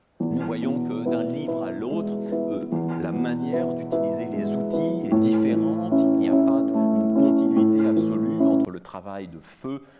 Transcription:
0.20 E2
0.62 B2
1.06 B3 E4
1.48 B3 E4
1.90 G#3
2.32 B3 E4
2.72 E2
3.13 B2
3.52 B3 E4
3.92 B3 E4
4.33 G#3
4.73 B3 E4
5.11 A2
5.52 E3
5.91 C#4 E4
6.32 C#4 E4
6.74 A3
7.15 C#4 E4
7.56 A2
7.96 E3
8.39 C#4 E4

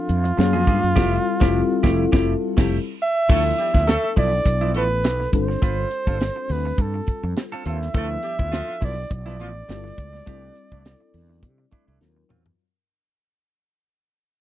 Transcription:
Already playing: F3 C4 D4 F4 A4 E5
0.09 F2, closed hi-hat
0.24 muted clean electric guitar stroke, closed hi-hat
0.37 F#2 F#3 A#3 C#4 F4 G#4, muted clean electric guitar stroke, snare
0.53 F2 A#3 F4 G#4, closed hi-hat
0.67 G2 A#3 F4 G#4, kick, closed hi-hat
0.82 F#2, muted clean electric guitar stroke, closed hi-hat
0.95 F1 G3 A3 C4 E4 F4 G4 A4, kick, snare, crash
1.40 F1 G3 A3 C4 E4 F4 G4 A4, kick, snare
1.83 F1 G3 A3 C4 E4 F4 G4 A4, kick, snare
2.11 F1 G3 A3 C4 E4 F4 G4 A4, kick, snare
2.56 F1 G3 A3 C4 E4 F4 G4 A4, kick, snare, crash
3.02 E5
3.29 D2 F3 A3 B3 D4 E4 A4, kick, crash
3.58 G3 G4, muted clean electric guitar stroke, closed hi-hat
3.74 D2 F3 B3 E4, kick, snare
3.87 A3 A4, muted clean electric guitar stroke, snare, closed hi-hat
4.03 muted clean electric guitar stroke
4.16 B1 F3 B3 E4 D5, kick, open hi-hat
4.33 muted clean electric guitar stroke
4.46 B1, muted clean electric guitar stroke, kick, closed hi-hat
4.61 F3 B3 E4
4.74 A1 F3 A3 B3 E4 A4 B4, closed hi-hat
5.04 B1, muted clean electric guitar stroke, snare, closed hi-hat
5.20 muted clean electric guitar stroke, snare
5.32 G1 G3 C4 D4 F4 A4 C5, kick, closed hi-hat
5.48 muted clean electric guitar stroke, snare
5.62 G1 C4 F4 B4, kick, closed hi-hat
5.91 muted clean electric guitar stroke, closed hi-hat
6.07 G1 C4 F4 A4, kick
6.21 snare, closed hi-hat
6.36 muted clean electric guitar stroke
6.49 D2 B4, open hi-hat
6.65 muted clean electric guitar stroke
6.78 G2 A4, muted clean electric guitar stroke, kick, closed hi-hat
6.94 muted clean electric guitar stroke
7.07 kick, closed hi-hat
7.23 F2, muted clean electric guitar stroke
7.37 muted clean electric guitar stroke, snare, closed hi-hat
7.52 C4 F4 A4
7.65 D#2 C4 F4 A4 E5, closed hi-hat
7.82 snare
7.93 D2 F3 A3 B3 D4 E4 A4, kick, closed hi-hat
8.23 G3 G4, closed hi-hat
8.39 D2 F3 B3 E4, kick
8.52 F3 F4, snare, closed hi-hat
8.68 muted clean electric guitar stroke
8.81 B1 F3 B3 E4 D5, kick, open hi-hat
8.97 muted clean electric guitar stroke
9.10 B1 D5, muted clean electric guitar stroke, kick, closed hi-hat
9.26 F3 B3 E4, snare
9.39 A1 F3 B3 E4 F4, closed hi-hat
9.68 G1 G3 B3 E4 F4 G4, muted clean electric guitar stroke, snare, closed hi-hat
9.76 A4
9.84 muted clean electric guitar stroke, snare
9.98 C#2, kick, closed hi-hat
10.13 muted clean electric guitar stroke, snare
10.26 C2 G3 A3 C4 D4 E4 G4 A4, kick, closed hi-hat
10.56 closed hi-hat
10.72 C2 A3 D4 E4, kick
10.85 snare, closed hi-hat
11.01 muted clean electric guitar stroke
11.14 E2, open hi-hat
11.29 muted clean electric guitar stroke
11.43 C3, muted clean electric guitar stroke, kick, closed hi-hat
11.58 muted clean electric guitar stroke
11.71 A3 D4 E4, kick, closed hi-hat
11.87 C2 A3 D4 E4
12.00 D#2 F#3 C4 D#4 F4 A4, snare
12.08 A#4
12.16 muted clean electric guitar stroke
12.29 E2 F#3 C4 F4, mid tom
12.46 muted clean electric guitar stroke, floor tom

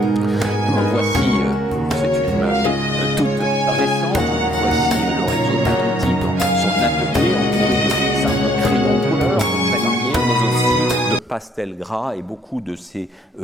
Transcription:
Already playing: G#2 B2 D#3 B3 D#4 G#4 A#4
0.02 D#4
0.40 B3 G#5, cajon slap
0.77 B3 D#4 G#4 A#4
0.96 C#6
1.14 C#2 C#3 A#3 C#4 F#4 A#4, cajon bass
1.53 F#4
1.71 D#2, cajon bass
1.90 A#4 C#5, cajon slap
2.27 C#2 F#4, cajon bass
2.47 F5
2.65 G#2 C#3 G#3 C#4 F4 G#4 D#5
3.03 F4
3.24 C#5
3.40 C#4 C#5 G#5
3.78 G#3 C#4 F4 G#4
4.14 D#2 A#2 C#3 D#3 F#3 A#3 C#4 D#4 F#4 F#5 A#5, cajon bass, tambourine
4.53 C#4 F#5, tambourine
4.71 cajon bass
4.91 D#4, cajon slap, tambourine
5.27 A#2 C#4 C#5, cajon bass, tambourine
5.65 A#3 C#4 D#4 F#4, cajon bass, tambourine
6.02 F#2 C#4, cajon bass
6.21 cajon bass
6.40 A#4 F5 G#5, cajon slap, tambourine
6.77 D#2 C#4, tambourine
7.14 C#2 A#2 C#3 G#3 A#3 C#4 F#4 D#5 F#5, cajon bass, tambourine
7.52 C#4 D#5, tambourine
7.72 cajon bass
7.90 F#4, cajon slap, tambourine
8.27 C#4 C#5, cajon bass, tambourine
8.64 G#3 A#3 C#4 F#4 G#4, cajon bass
9.02 C#3 C#4
9.21 cajon bass
9.39 F#2 A#4 G#5 C#6, cajon slap, tambourine
9.76 A#2 C#4, tambourine
10.14 B2 F#3 A#3 B3 D#4 F#4 B5 D#6, cajon bass, tambourine
10.51 B3 B5, tambourine
10.71 cajon bass
10.88 D#4 G#5, cajon slap, tambourine

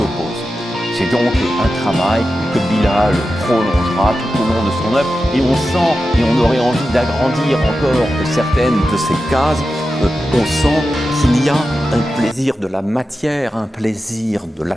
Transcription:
Already playing: A#2 F3 A#3 D4 A#4 D5
0.00 snare
0.27 F3 A#3
0.43 A#2 F3 A#3
0.57 F3 A#3
0.73 A#2 F3 A#3 A#4
1.03 A#2 F3 A#3
1.17 F3 A#3
1.32 F2 F3 A3 C4 A4 C5, kick, crash
1.49 F3
1.63 C3 G5, kick
1.93 A3 F5, snare, open hi-hat, tambourine
2.09 F2
2.23 C4
2.40 F3
2.52 F3 E5, open hi-hat
2.69 snare
2.82 A3 F5, kick
2.99 D2
3.13 C4, snare, open hi-hat, tambourine
3.29 F2
3.43 F3 F4 D5
3.72 F2, kick, open hi-hat
3.90 F3
4.03 C3 C5, kick
4.11 D5
4.20 C5
4.33 A3, snare, open hi-hat, tambourine
4.49 F2
4.64 C4
4.80 F3, snare
4.94 F3, open hi-hat
5.23 A3, kick
5.39 D2
5.53 C4 A4, snare, open hi-hat, tambourine
5.68 F2
5.82 F3 F4
6.11 D#2 G3 A#3 D#4 A#4 G5, kick, open hi-hat
6.15 D#3
6.28 D#3
6.44 A#3 G5, kick
6.73 A#3 F5, snare, open hi-hat, tambourine
6.89 D#2
7.03 D#4
7.19 D#3
7.34 D#3 D#5, open hi-hat
7.49 snare
7.63 A#3 F5, kick
7.79 C2
7.93 D#4 D#5, snare, open hi-hat, tambourine
8.08 D#2
8.24 D#3 G4 D5
8.53 D#2 D#3, kick, open hi-hat
8.68 D#3
8.83 A#3 C5, kick
9.13 A#3, snare, open hi-hat, tambourine
9.28 D#2
9.43 D#4
9.58 D#3
9.72 D#3, open hi-hat
10.02 A#3, kick
10.18 C2
10.33 D#4 A#4, snare, open hi-hat, tambourine
10.49 D#2
10.62 D2 D3 F3 D4 D5, kick
10.73 A4
10.93 D2 D3 C5, crash
11.10 D3
11.23 A#3 G5, kick
11.54 A#3 F5, snare, open hi-hat, tambourine
11.70 D2
11.84 D4 E5
12.00 D3
12.13 D3, open hi-hat

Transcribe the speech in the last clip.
opposent. C'est donc un travail que Bilal prolongera tout au long de son œuvre et on sent, et on aurait envie d'agrandir encore certaines de ces cases, euh, on sent qu'il y a un plaisir de la matière, un plaisir de la